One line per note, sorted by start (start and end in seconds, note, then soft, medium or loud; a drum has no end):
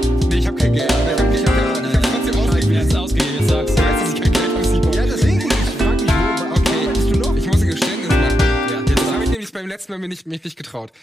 0.00 0.19 A#1 loud
0.00 1.18 C4 medium
0.00 1.20 D4 medium
0.00 1.20 F4 medium
0.00 1.19 G4 loud
0.00 closed hi-hat medium
0.22 kick medium
0.22 closed hi-hat soft
0.31 0.47 A#1 loud
0.31 closed hi-hat medium
0.60 0.76 A#2 loud
0.60 0.79 A#4 soft
0.60 0.79 D5 medium
0.60 kick medium
0.60 closed hi-hat medium
0.79 0.89 C5 medium
0.79 0.89 E5 medium
0.79 closed hi-hat soft
0.89 1.05 A#1 medium
0.89 1.08 D5 medium
0.89 1.08 F5 medium
0.89 snare loud
0.89 closed hi-hat medium
1.09 1.36 A#4 medium
1.09 1.36 D5 medium
1.18 1.34 G#1 loud
1.18 1.91 A#3 medium
1.18 1.91 C4 medium
1.18 1.91 D#4 medium
1.18 1.92 G4 medium
1.18 closed hi-hat medium
1.37 closed hi-hat medium
1.46 1.63 G#1 loud
1.46 1.74 G#3 medium
1.46 1.74 C4 medium
1.46 1.74 G4 loud
1.46 kick loud
1.46 closed hi-hat medium
1.75 closed hi-hat medium
1.94 2.03 G1 medium
1.94 kick loud
1.94 closed hi-hat soft
2.04 2.93 A#3 medium
2.04 2.93 C4 medium
2.04 2.94 D#4 medium
2.04 2.94 G4 medium
2.04 snare loud
2.04 closed hi-hat medium
2.24 2.28 G#1 soft
2.33 2.49 G#1 medium
2.33 closed hi-hat medium
2.52 kick medium
2.52 closed hi-hat medium
2.62 2.78 G#2 loud
2.62 closed hi-hat medium
2.82 2.90 C2 medium
2.90 kick medium
2.90 closed hi-hat medium
3.10 3.19 G#1 medium
3.10 closed hi-hat soft
3.20 snare loud
3.20 closed hi-hat medium
3.39 3.47 G#2 loud
3.39 3.49 F4 medium
3.39 3.48 G#4 medium
3.48 3.67 G#4 medium
3.48 3.67 C5 medium
3.48 kick medium
3.48 closed hi-hat medium
3.68 3.76 F#1 medium
3.68 3.96 D#4 medium
3.68 3.95 G4 medium
3.68 closed hi-hat medium
3.77 3.93 G1 loud
3.77 4.05 A#3 medium
3.77 4.26 A#3 medium
3.77 4.26 D4 medium
3.77 4.05 F4 medium
3.77 4.26 F4 medium
3.77 4.05 G4 loud
3.77 4.27 A4 medium
3.77 kick loud
3.77 closed hi-hat medium
4.06 closed hi-hat medium
4.25 4.34 F1 medium
4.25 kick medium
4.25 closed hi-hat medium
4.35 5.24 A#3 medium
4.35 5.24 D4 medium
4.35 5.25 F4 medium
4.35 5.25 A4 medium
4.35 snare loud
4.35 closed hi-hat medium
4.55 4.59 G1 soft
4.64 4.80 G1 loud
4.64 closed hi-hat medium
4.83 kick medium
4.83 closed hi-hat medium
4.93 5.09 G1 medium
4.93 closed hi-hat medium
5.22 5.38 G2 loud
5.22 kick medium
5.22 closed hi-hat medium
5.41 closed hi-hat soft
5.50 5.67 G1 medium
5.50 snare loud
5.50 closed hi-hat medium
5.79 5.96 F1 loud
5.79 6.52 A3 medium
5.79 6.53 C4 medium
5.79 6.53 E4 medium
5.79 6.53 G4 loud
5.79 closed hi-hat medium
5.99 closed hi-hat medium
6.08 6.25 F1 loud
6.08 6.36 A3 medium
6.08 6.36 E4 medium
6.08 6.36 F4 loud
6.08 kick loud
6.08 closed hi-hat medium
6.37 closed hi-hat medium
6.56 6.65 E1 medium
6.56 kick medium
6.56 closed hi-hat soft
6.66 7.55 A3 medium
6.66 7.55 C4 medium
6.66 7.55 E4 medium
6.66 7.56 G4 medium
6.66 snare loud
6.66 closed hi-hat medium
6.86 6.90 G1 soft
6.95 7.11 G1 medium
6.95 closed hi-hat medium
7.14 kick medium
7.14 closed hi-hat medium
7.24 7.40 F1 loud
7.24 closed hi-hat medium
7.53 7.69 F2 medium
7.53 kick medium
7.53 closed hi-hat medium
7.72 closed hi-hat soft
7.82 snare loud
7.82 closed hi-hat medium
8.10 8.26 A#1 loud
8.10 8.31 A#3 medium
8.10 8.83 C4 medium
8.10 8.31 D4 medium
8.10 8.83 D4 medium
8.10 8.84 F4 medium
8.10 8.31 G4 medium
8.10 8.84 G4 loud
8.10 kick medium
8.10 closed hi-hat medium
8.30 8.38 A1 medium
8.30 closed hi-hat medium
8.39 8.55 A#1 loud
8.39 8.66 A#3 medium
8.39 8.66 D4 medium
8.39 8.66 G4 loud
8.39 kick loud
8.39 closed hi-hat medium
8.68 closed hi-hat medium
8.87 8.95 G1 medium
8.87 kick medium
8.87 closed hi-hat soft
8.96 9.35 C4 medium
8.96 9.35 D4 medium
8.96 9.35 F4 medium
8.96 9.35 G4 medium
8.96 snare loud
8.96 closed hi-hat medium
9.16 9.20 A#1 soft
9.26 9.35 A#1 medium
9.26 closed hi-hat medium